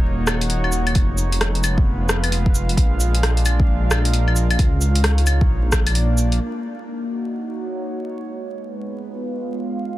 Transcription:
Already playing: detuned saw bass D#1, ambient pad A#3 D#4 F#4 C#5 F#5
0.27 cross-stick, cabasa, claves
0.41 closed hi-hat
0.50 closed hi-hat
0.64 claves
0.72 cabasa
0.87 closed hi-hat, claves
0.95 detuned saw bass F1, ambient pad G#3, kick, closed hi-hat
1.18 cabasa
1.25 ambient pad B3
1.32 closed hi-hat
1.41 cross-stick, closed hi-hat
1.55 closed hi-hat
1.62 ambient pad F4 F5, closed hi-hat, cabasa, claves
1.68 ambient pad B4
1.78 kick
2.09 cross-stick, cabasa
2.24 closed hi-hat, claves
2.32 closed hi-hat
2.46 kick
2.55 cabasa
2.69 closed hi-hat
2.77 detuned saw bass A#1, kick, closed hi-hat
2.91 ambient pad D4
3.00 cabasa
3.15 closed hi-hat
3.23 cross-stick, closed hi-hat
3.37 closed hi-hat
3.46 closed hi-hat, cabasa, claves
3.56 ambient pad A#4, kick
3.91 cross-stick, cabasa, claves
4.05 closed hi-hat
4.13 closed hi-hat
4.28 claves
4.36 cabasa
4.50 closed hi-hat, claves
4.59 detuned saw bass C#2, kick, closed hi-hat
4.76 ambient pad D#4 C#5
4.81 cabasa
4.95 closed hi-hat
5.04 cross-stick, closed hi-hat
5.18 closed hi-hat
5.27 closed hi-hat, cabasa, claves
5.41 kick
5.49 detuned saw bass A#1, ambient pad A#3
5.59 ambient pad D4
5.70 ambient pad D5, kick, cross-stick, cabasa
5.87 closed hi-hat, claves
5.95 closed hi-hat
6.18 cabasa
6.32 closed hi-hat
6.57 ambient pad D#4
6.79 ambient pad F#4
7.00 ambient pad F#5
7.25 ambient pad C#5
8.22 ambient pad G#3
8.41 ambient pad B4
8.55 ambient pad B3
9.05 ambient pad F4 F5

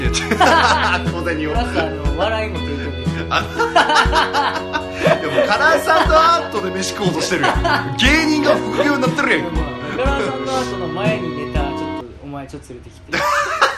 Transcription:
Already playing: lead electric guitar G#4
0.05 bass clarinet E2, grand piano E3, string section G#4 E5, kick, closed hi-hat
0.55 grand piano B3, lead electric guitar B4, closed hi-hat
1.05 grand piano E4, lead electric guitar C#5, snare, closed hi-hat
1.55 bass clarinet E2, grand piano B3, kick, closed hi-hat
2.05 bass clarinet E2, grand piano E4, lead electric guitar B4, kick, closed hi-hat
2.55 grand piano B3, lead electric guitar B4, closed hi-hat
3.05 grand piano E3, snare, closed hi-hat
3.55 grand piano E4, lead electric guitar A#4, closed hi-hat
4.04 bass clarinet F#2, grand piano F#3, string section A#4 F#5 C#6, kick, closed hi-hat
4.55 grand piano F#3, lead electric guitar C#5, closed hi-hat
4.80 closed hi-hat
5.05 grand piano F#3, lead electric guitar D#5, snare, closed hi-hat
5.55 bass clarinet F#2, grand piano F#3, closed hi-hat
5.80 closed hi-hat
6.05 grand piano F#3, lead electric guitar C#5, string section G#5, kick, closed hi-hat
6.55 grand piano F#3, lead electric guitar C#5, closed hi-hat
7.04 grand piano F#3, snare, closed hi-hat
7.54 bass clarinet A#2, grand piano F#3, lead electric guitar C#4, kick, closed hi-hat
8.05 bass clarinet B2, grand piano B3, lead electric guitar D#4, string section B4 D#5 C#6, kick, closed hi-hat
8.55 grand piano B3, lead electric guitar D#4, closed hi-hat
8.80 closed hi-hat
9.04 grand piano B3, snare, closed hi-hat
9.55 bass clarinet B2, grand piano B3, lead electric guitar F#4, kick, closed hi-hat
10.04 bass clarinet B2, grand piano B3, kick, closed hi-hat
10.08 lead electric guitar G#4
10.55 grand piano B3, lead electric guitar F#4, closed hi-hat
11.04 grand piano B3, snare, closed hi-hat
11.54 bass clarinet F#2, grand piano F#3, lead electric guitar D#4, string section A4 F#5, kick, closed hi-hat

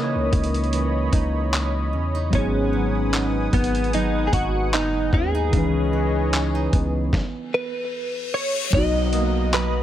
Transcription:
Already playing: 808-style bass C#3, nylon-string guitar C#3 E3 D#4, synth keys E3 C#4 D#4 C#5, clean electric guitar A#3, analog synth pad C#5 D#5 B5 D#6, celesta C#6 D#6 F#6, downlifter
0.03 celesta G#6
0.15 808-style bass C#2
0.33 808-style bass C#2, kick, closed hi-hat
0.44 closed hi-hat
0.54 closed hi-hat
0.64 closed hi-hat
0.73 nylon-string guitar E3, closed hi-hat
1.13 808-style bass C#2, nylon-string guitar D#4, kick, closed hi-hat
1.53 clap, closed hi-hat
1.93 808-style bass E2, nylon-string guitar C#4
2.15 nylon-string guitar D#4
2.30 808-style bass G#1, nylon-string guitar G#2, synth keys F#3 B3, analog synth pad B4 F#5 G#5 D#6, kick, closed hi-hat
2.35 clean electric guitar C#4, synth keys D#4 G#4
2.73 nylon-string guitar F#3
3.13 nylon-string guitar D#4, clap, closed hi-hat
3.53 808-style bass G#1, nylon-string guitar B3, clean electric guitar B3, kick, closed hi-hat
3.64 closed hi-hat
3.75 closed hi-hat
3.84 closed hi-hat
3.93 nylon-string guitar F#3, clean electric guitar D#4, closed hi-hat
4.27 clean electric guitar G#4
4.33 808-style bass G#1, nylon-string guitar D#4, clean electric guitar F#4, kick, closed hi-hat
4.73 808-style bass F#1, nylon-string guitar B3, clean electric guitar D#4, celesta A#5, clap, closed hi-hat
5.13 808-style bass D#2, nylon-string guitar C#4, clean electric guitar G#4, kick
5.35 nylon-string guitar D#4
5.50 808-style bass C#2, nylon-string guitar C#3, synth keys D#3 C#4, analog synth pad B4 C#5 D#5, kick, closed hi-hat
5.55 synth keys E3 D#4 B4
5.93 nylon-string guitar E3
6.33 nylon-string guitar C#4, clap, closed hi-hat
6.55 nylon-string guitar D#4
6.73 808-style bass C#2, nylon-string guitar B3, kick, closed hi-hat
7.13 kick, snare, reverse cymbal
7.54 clean electric guitar B4
8.34 clean electric guitar C#5
8.70 808-style bass B1, nylon-string guitar B2, synth keys F#3 B3, analog synth pad D#5 F#5 A#5 D#6, kick, closed hi-hat, downlifter
8.74 synth keys D#4 F#4, clean electric guitar D#5
9.13 nylon-string guitar A#3, celesta D#6, closed hi-hat
9.53 nylon-string guitar F#3, clean electric guitar B4, clap, closed hi-hat

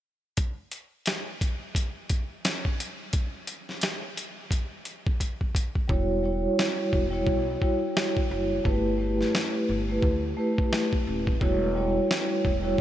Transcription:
0.37 kick, closed hi-hat
0.71 closed hi-hat
1.06 snare, closed hi-hat
1.41 kick, closed hi-hat
1.75 kick, closed hi-hat
2.09 kick, closed hi-hat
2.45 snare, closed hi-hat
2.65 kick
2.80 closed hi-hat
3.13 kick, closed hi-hat
3.47 closed hi-hat
3.69 snare
3.81 snare, closed hi-hat
4.17 closed hi-hat
4.51 kick, closed hi-hat
4.85 closed hi-hat
5.07 kick
5.20 kick, closed hi-hat
5.41 kick
5.55 kick, closed hi-hat
5.75 kick
5.88 upright bass E1, vibraphone G3 E4 F#4 C#5, kick
6.23 vibraphone G3 E4 F#4 C#5
6.59 snare
6.93 upright bass E1, kick
7.11 vibraphone G3 E4 F#4 C#5
7.27 upright bass B1, kick
7.61 vibraphone G3 E4 F#4 C#5, kick
7.97 snare
8.17 kick
8.28 upright bass F#1, vibraphone G3 E4 F#4 C#5
8.64 upright bass G1, vibraphone A3 E4 G4 B4, kick
8.98 vibraphone A3 E4 G4 B4
9.21 snare
9.35 snare
9.69 upright bass G1
9.89 vibraphone A3 E4 G4 B4
10.02 upright bass D2, kick
10.37 vibraphone A3 E4 G4 B4
10.58 kick
10.73 snare
10.93 kick
11.07 upright bass D#1
11.27 kick
11.40 upright bass E1, vibraphone G3 E4 F#4 C#5, kick
11.75 vibraphone G3 E4 F#4 C#5
12.11 snare
12.45 upright bass E1, kick
12.62 vibraphone G3 E4 F#4 C#5

